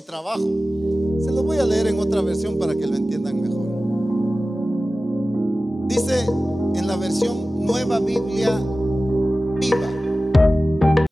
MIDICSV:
0, 0, Header, 1, 6, 480
1, 0, Start_track
1, 0, Tempo, 625000
1, 266, Time_signature, 4, 2, 24, 8
1, 8499, End_track
2, 0, Start_track
2, 0, Title_t, "Soft synth lead"
2, 0, Program_c, 0, 80
2, 7946, Note_on_c, 0, 75, 104
2, 8027, Note_off_c, 0, 75, 0
2, 8304, Note_on_c, 0, 79, 82
2, 8386, Note_off_c, 0, 79, 0
2, 8499, End_track
3, 0, Start_track
3, 0, Title_t, "Marimba"
3, 0, Program_c, 1, 12
3, 265, Note_on_c, 1, 55, 87
3, 266, Note_on_c, 1, 58, 80
3, 268, Note_on_c, 1, 63, 80
3, 269, Note_on_c, 1, 67, 92
3, 596, Note_off_c, 1, 55, 0
3, 597, Note_off_c, 1, 58, 0
3, 598, Note_off_c, 1, 63, 0
3, 598, Note_off_c, 1, 67, 0
3, 625, Note_on_c, 1, 55, 73
3, 626, Note_on_c, 1, 58, 65
3, 627, Note_on_c, 1, 63, 66
3, 629, Note_on_c, 1, 67, 79
3, 767, Note_off_c, 1, 55, 0
3, 767, Note_off_c, 1, 58, 0
3, 768, Note_off_c, 1, 63, 0
3, 769, Note_off_c, 1, 67, 0
3, 984, Note_on_c, 1, 55, 72
3, 985, Note_on_c, 1, 58, 68
3, 987, Note_on_c, 1, 63, 62
3, 989, Note_on_c, 1, 67, 80
3, 1126, Note_off_c, 1, 55, 0
3, 1127, Note_off_c, 1, 58, 0
3, 1127, Note_off_c, 1, 63, 0
3, 1128, Note_off_c, 1, 67, 0
3, 1224, Note_on_c, 1, 55, 93
3, 1226, Note_on_c, 1, 58, 78
3, 1227, Note_on_c, 1, 63, 81
3, 1229, Note_on_c, 1, 67, 94
3, 1366, Note_off_c, 1, 55, 0
3, 1367, Note_off_c, 1, 58, 0
3, 1368, Note_off_c, 1, 63, 0
3, 1368, Note_off_c, 1, 67, 0
3, 1583, Note_on_c, 1, 55, 76
3, 1584, Note_on_c, 1, 58, 65
3, 1586, Note_on_c, 1, 63, 66
3, 1588, Note_on_c, 1, 67, 80
3, 1726, Note_off_c, 1, 55, 0
3, 1726, Note_off_c, 1, 58, 0
3, 1727, Note_off_c, 1, 63, 0
3, 1728, Note_off_c, 1, 67, 0
3, 1944, Note_on_c, 1, 55, 69
3, 1946, Note_on_c, 1, 58, 63
3, 1948, Note_on_c, 1, 63, 62
3, 1949, Note_on_c, 1, 67, 77
3, 2086, Note_off_c, 1, 55, 0
3, 2087, Note_off_c, 1, 58, 0
3, 2088, Note_off_c, 1, 63, 0
3, 2089, Note_off_c, 1, 67, 0
3, 2184, Note_on_c, 1, 56, 88
3, 2185, Note_on_c, 1, 58, 82
3, 2188, Note_on_c, 1, 61, 78
3, 2189, Note_on_c, 1, 65, 95
3, 2516, Note_off_c, 1, 56, 0
3, 2517, Note_off_c, 1, 58, 0
3, 2518, Note_off_c, 1, 61, 0
3, 2518, Note_off_c, 1, 65, 0
3, 2544, Note_on_c, 1, 56, 70
3, 2545, Note_on_c, 1, 58, 65
3, 2547, Note_on_c, 1, 61, 66
3, 2548, Note_on_c, 1, 65, 80
3, 2686, Note_off_c, 1, 56, 0
3, 2687, Note_off_c, 1, 58, 0
3, 2687, Note_off_c, 1, 61, 0
3, 2688, Note_off_c, 1, 65, 0
3, 2904, Note_on_c, 1, 56, 73
3, 2906, Note_on_c, 1, 58, 68
3, 2907, Note_on_c, 1, 61, 64
3, 2909, Note_on_c, 1, 65, 81
3, 3046, Note_off_c, 1, 56, 0
3, 3047, Note_off_c, 1, 58, 0
3, 3048, Note_off_c, 1, 61, 0
3, 3049, Note_off_c, 1, 65, 0
3, 3144, Note_on_c, 1, 56, 90
3, 3146, Note_on_c, 1, 58, 82
3, 3147, Note_on_c, 1, 61, 82
3, 3149, Note_on_c, 1, 65, 102
3, 3286, Note_off_c, 1, 56, 0
3, 3287, Note_off_c, 1, 58, 0
3, 3288, Note_off_c, 1, 61, 0
3, 3289, Note_off_c, 1, 65, 0
3, 3504, Note_on_c, 1, 56, 74
3, 3505, Note_on_c, 1, 58, 68
3, 3506, Note_on_c, 1, 61, 67
3, 3508, Note_on_c, 1, 65, 82
3, 3646, Note_off_c, 1, 56, 0
3, 3646, Note_off_c, 1, 58, 0
3, 3647, Note_off_c, 1, 61, 0
3, 3648, Note_off_c, 1, 65, 0
3, 3863, Note_on_c, 1, 56, 70
3, 3864, Note_on_c, 1, 58, 63
3, 3866, Note_on_c, 1, 61, 63
3, 3867, Note_on_c, 1, 65, 77
3, 4006, Note_off_c, 1, 56, 0
3, 4006, Note_off_c, 1, 58, 0
3, 4007, Note_off_c, 1, 61, 0
3, 4008, Note_off_c, 1, 65, 0
3, 4104, Note_on_c, 1, 56, 88
3, 4105, Note_on_c, 1, 60, 78
3, 4107, Note_on_c, 1, 63, 84
3, 4109, Note_on_c, 1, 65, 96
3, 4436, Note_off_c, 1, 56, 0
3, 4436, Note_off_c, 1, 60, 0
3, 4437, Note_off_c, 1, 63, 0
3, 4438, Note_off_c, 1, 65, 0
3, 4466, Note_on_c, 1, 56, 73
3, 4467, Note_on_c, 1, 60, 68
3, 4469, Note_on_c, 1, 63, 67
3, 4470, Note_on_c, 1, 65, 80
3, 4607, Note_off_c, 1, 56, 0
3, 4608, Note_off_c, 1, 60, 0
3, 4609, Note_off_c, 1, 63, 0
3, 4609, Note_off_c, 1, 65, 0
3, 4824, Note_on_c, 1, 56, 70
3, 4826, Note_on_c, 1, 60, 67
3, 4828, Note_on_c, 1, 63, 67
3, 4829, Note_on_c, 1, 65, 84
3, 4966, Note_off_c, 1, 56, 0
3, 4967, Note_off_c, 1, 60, 0
3, 4968, Note_off_c, 1, 63, 0
3, 4968, Note_off_c, 1, 65, 0
3, 5064, Note_on_c, 1, 56, 90
3, 5065, Note_on_c, 1, 60, 83
3, 5067, Note_on_c, 1, 63, 83
3, 5069, Note_on_c, 1, 65, 97
3, 5206, Note_off_c, 1, 56, 0
3, 5207, Note_off_c, 1, 60, 0
3, 5208, Note_off_c, 1, 63, 0
3, 5209, Note_off_c, 1, 65, 0
3, 5424, Note_on_c, 1, 56, 73
3, 5426, Note_on_c, 1, 60, 67
3, 5427, Note_on_c, 1, 63, 69
3, 5429, Note_on_c, 1, 65, 84
3, 5566, Note_off_c, 1, 56, 0
3, 5567, Note_off_c, 1, 60, 0
3, 5568, Note_off_c, 1, 63, 0
3, 5569, Note_off_c, 1, 65, 0
3, 5786, Note_on_c, 1, 56, 74
3, 5787, Note_on_c, 1, 60, 64
3, 5789, Note_on_c, 1, 63, 68
3, 5790, Note_on_c, 1, 65, 79
3, 5927, Note_off_c, 1, 56, 0
3, 5928, Note_off_c, 1, 60, 0
3, 5929, Note_off_c, 1, 63, 0
3, 5929, Note_off_c, 1, 65, 0
3, 6026, Note_on_c, 1, 55, 88
3, 6027, Note_on_c, 1, 60, 83
3, 6029, Note_on_c, 1, 63, 77
3, 6030, Note_on_c, 1, 67, 95
3, 6357, Note_off_c, 1, 55, 0
3, 6358, Note_off_c, 1, 60, 0
3, 6358, Note_off_c, 1, 63, 0
3, 6359, Note_off_c, 1, 67, 0
3, 6384, Note_on_c, 1, 55, 74
3, 6385, Note_on_c, 1, 60, 64
3, 6387, Note_on_c, 1, 63, 66
3, 6387, Note_on_c, 1, 67, 80
3, 6526, Note_off_c, 1, 55, 0
3, 6527, Note_off_c, 1, 60, 0
3, 6527, Note_off_c, 1, 63, 0
3, 6528, Note_off_c, 1, 67, 0
3, 6744, Note_on_c, 1, 55, 76
3, 6746, Note_on_c, 1, 60, 66
3, 6748, Note_on_c, 1, 63, 67
3, 6749, Note_on_c, 1, 67, 81
3, 6886, Note_off_c, 1, 55, 0
3, 6887, Note_off_c, 1, 60, 0
3, 6888, Note_off_c, 1, 63, 0
3, 6889, Note_off_c, 1, 67, 0
3, 6984, Note_on_c, 1, 55, 90
3, 6985, Note_on_c, 1, 60, 86
3, 6986, Note_on_c, 1, 63, 81
3, 6988, Note_on_c, 1, 67, 103
3, 7126, Note_off_c, 1, 55, 0
3, 7127, Note_off_c, 1, 60, 0
3, 7127, Note_off_c, 1, 63, 0
3, 7128, Note_off_c, 1, 67, 0
3, 7344, Note_on_c, 1, 55, 74
3, 7346, Note_on_c, 1, 60, 67
3, 7347, Note_on_c, 1, 63, 70
3, 7348, Note_on_c, 1, 67, 79
3, 7486, Note_off_c, 1, 55, 0
3, 7487, Note_off_c, 1, 60, 0
3, 7488, Note_off_c, 1, 63, 0
3, 7488, Note_off_c, 1, 67, 0
3, 7704, Note_on_c, 1, 55, 69
3, 7705, Note_on_c, 1, 60, 65
3, 7707, Note_on_c, 1, 63, 65
3, 7709, Note_on_c, 1, 67, 77
3, 7846, Note_off_c, 1, 55, 0
3, 7847, Note_off_c, 1, 60, 0
3, 7848, Note_off_c, 1, 63, 0
3, 7849, Note_off_c, 1, 67, 0
3, 7943, Note_on_c, 1, 55, 87
3, 7944, Note_on_c, 1, 58, 84
3, 7946, Note_on_c, 1, 63, 80
3, 7948, Note_on_c, 1, 67, 97
3, 8275, Note_off_c, 1, 55, 0
3, 8276, Note_off_c, 1, 58, 0
3, 8277, Note_off_c, 1, 63, 0
3, 8278, Note_off_c, 1, 67, 0
3, 8303, Note_on_c, 1, 55, 71
3, 8305, Note_on_c, 1, 58, 66
3, 8307, Note_on_c, 1, 63, 69
3, 8308, Note_on_c, 1, 67, 82
3, 8446, Note_off_c, 1, 55, 0
3, 8447, Note_off_c, 1, 58, 0
3, 8448, Note_off_c, 1, 63, 0
3, 8448, Note_off_c, 1, 67, 0
3, 8499, End_track
4, 0, Start_track
4, 0, Title_t, "Analog synth pad"
4, 0, Program_c, 2, 89
4, 264, Note_on_c, 2, 39, 77
4, 264, Note_on_c, 2, 51, 71
4, 264, Note_on_c, 2, 55, 70
4, 265, Note_on_c, 2, 70, 87
4, 266, Note_on_c, 2, 58, 69
4, 2166, Note_off_c, 2, 39, 0
4, 2166, Note_off_c, 2, 51, 0
4, 2166, Note_off_c, 2, 55, 0
4, 2166, Note_off_c, 2, 58, 0
4, 2166, Note_off_c, 2, 70, 0
4, 2185, Note_on_c, 2, 61, 68
4, 2186, Note_on_c, 2, 46, 79
4, 2186, Note_on_c, 2, 53, 74
4, 2186, Note_on_c, 2, 56, 71
4, 2186, Note_on_c, 2, 72, 86
4, 4086, Note_off_c, 2, 61, 0
4, 4087, Note_off_c, 2, 46, 0
4, 4087, Note_off_c, 2, 53, 0
4, 4087, Note_off_c, 2, 72, 0
4, 4104, Note_on_c, 2, 41, 79
4, 4105, Note_on_c, 2, 48, 74
4, 4105, Note_on_c, 2, 63, 73
4, 4105, Note_on_c, 2, 67, 89
4, 5995, Note_off_c, 2, 56, 0
4, 6006, Note_off_c, 2, 41, 0
4, 6006, Note_off_c, 2, 48, 0
4, 6006, Note_off_c, 2, 67, 0
4, 6024, Note_on_c, 2, 67, 86
4, 6025, Note_on_c, 2, 36, 80
4, 6026, Note_on_c, 2, 48, 74
4, 6026, Note_on_c, 2, 55, 75
4, 7914, Note_off_c, 2, 63, 0
4, 7926, Note_off_c, 2, 36, 0
4, 7926, Note_off_c, 2, 55, 0
4, 7926, Note_off_c, 2, 67, 0
4, 7927, Note_off_c, 2, 48, 0
4, 8499, End_track
5, 0, Start_track
5, 0, Title_t, "Analog synth bass"
5, 0, Program_c, 3, 38
5, 7945, Note_on_c, 3, 39, 110
5, 8264, Note_off_c, 3, 39, 0
5, 8306, Note_on_c, 3, 39, 106
5, 8499, Note_off_c, 3, 39, 0
5, 8499, End_track
6, 0, Start_track
6, 0, Title_t, "Drums"
6, 4585, Note_on_c, 9, 37, 101
6, 4662, Note_off_c, 9, 37, 0
6, 4824, Note_on_c, 9, 37, 93
6, 4901, Note_off_c, 9, 37, 0
6, 5544, Note_on_c, 9, 37, 92
6, 5621, Note_off_c, 9, 37, 0
6, 5906, Note_on_c, 9, 37, 90
6, 5983, Note_off_c, 9, 37, 0
6, 6264, Note_on_c, 9, 37, 91
6, 6341, Note_off_c, 9, 37, 0
6, 6505, Note_on_c, 9, 37, 101
6, 6582, Note_off_c, 9, 37, 0
6, 7464, Note_on_c, 9, 37, 96
6, 7541, Note_off_c, 9, 37, 0
6, 7945, Note_on_c, 9, 36, 108
6, 8022, Note_off_c, 9, 36, 0
6, 8425, Note_on_c, 9, 37, 105
6, 8499, Note_off_c, 9, 37, 0
6, 8499, End_track
0, 0, End_of_file